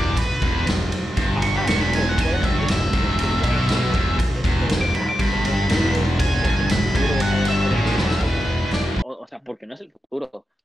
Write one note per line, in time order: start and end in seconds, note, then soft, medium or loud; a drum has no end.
0.00 0.15 E1 medium
0.00 0.16 E2 loud
0.00 0.17 D5 medium
0.17 0.66 B4 loud
0.17 kick loud
0.17 ride medium
0.42 0.65 E1 medium
0.42 0.65 E2 loud
0.42 kick medium
0.42 ride medium
0.67 0.91 E1 medium
0.67 0.87 E2 medium
0.67 snare loud
0.67 ride medium
0.92 ride medium
1.17 1.64 G1 loud
1.17 1.67 G2 loud
1.17 kick medium
1.17 ride medium
1.42 1.55 C#6 medium
1.42 ride medium
1.57 1.68 B5 medium
1.67 2.39 E1 medium
1.67 2.42 E2 medium
1.67 1.81 C#6 medium
1.67 snare loud
1.67 ride loud
1.81 1.95 B5 medium
1.93 2.09 G#5 medium
1.93 ride medium
2.09 2.21 F#5 medium
2.18 2.32 G#5 medium
2.18 kick loud
2.18 ride loud
2.34 2.45 F#5 medium
2.43 2.67 G1 medium
2.43 2.67 G2 loud
2.43 2.56 E5 medium
2.43 kick medium
2.43 ride medium
2.59 2.69 C#5 medium
2.68 2.92 E1 medium
2.68 2.88 E2 medium
2.68 4.16 E5 medium
2.68 snare loud
2.68 ride medium
2.93 3.40 E1 medium
2.93 3.43 E2 medium
2.93 kick loud
2.93 ride medium
3.19 ride medium
3.43 3.91 B1 loud
3.43 3.93 B2 loud
3.43 kick loud
3.43 ride medium
3.69 snare loud
3.69 ride medium
3.94 4.17 E1 medium
3.94 4.18 E2 medium
3.94 kick loud
3.94 ride medium
4.19 kick loud
4.19 ride medium
4.44 4.68 E1 loud
4.44 4.68 E2 loud
4.44 kick loud
4.44 ride medium
4.69 4.92 E1 medium
4.69 4.89 E2 medium
4.69 snare loud
4.69 ride medium
4.81 4.94 D6 loud
4.95 5.07 B5 medium
4.95 ride medium
5.09 5.21 D6 loud
5.19 5.66 G1 medium
5.19 5.68 G2 loud
5.19 5.43 B5 loud
5.19 kick medium
5.19 ride medium
5.45 5.93 B5 loud
5.45 ride medium
5.69 6.41 E1 loud
5.69 6.43 E2 medium
5.69 snare loud
5.69 ride medium
5.95 ride medium
6.19 6.69 G#5 loud
6.19 kick loud
6.19 ride medium
6.44 6.68 G1 medium
6.44 6.69 G2 loud
6.44 kick loud
6.44 ride medium
6.69 6.94 E1 medium
6.69 6.90 E2 medium
6.69 6.95 B5 medium
6.69 snare loud
6.69 ride loud
6.94 7.67 G1 medium
6.94 7.70 G2 medium
6.94 7.20 G#5 medium
6.94 kick medium
6.94 ride medium
7.20 7.46 F#5 medium
7.20 ride medium
7.45 8.20 E5 medium
7.45 ride medium
7.69 7.94 A1 medium
7.69 7.95 A2 loud
7.69 high tom medium
7.75 7.96 G#4 medium
7.86 snare medium
7.95 8.19 E1 medium
7.95 8.18 E2 medium
7.95 8.05 B4 medium
7.95 snare medium
8.11 snare loud
8.19 8.37 E1 medium
8.19 9.02 E2 medium
8.19 9.02 B2 medium
8.19 9.02 E3 medium
8.19 kick loud
8.19 open hi-hat soft
8.23 8.69 B4 loud
8.47 8.63 E1 medium
8.71 8.87 E1 medium
8.71 8.80 D5 medium
8.71 snare loud
8.71 open hi-hat soft
8.96 9.02 B1 medium
8.96 kick medium